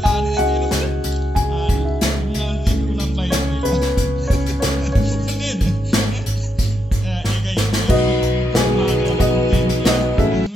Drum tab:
CC |----------------|----------------|----------------|x---------------|
HH |x-x-x-x-x-x-x-x-|x-x-x-xxx-xxx-x-|x-x-x-x-x-x-----|--x-x-x-x-xxx-x-|
SD |----o-------o---|----o--o----o---|----o-------o-oo|----o--o----o---|
BD |o-------o-o-----|o-------o-o---o-|--o-----o-o-----|o-------o-o---o-|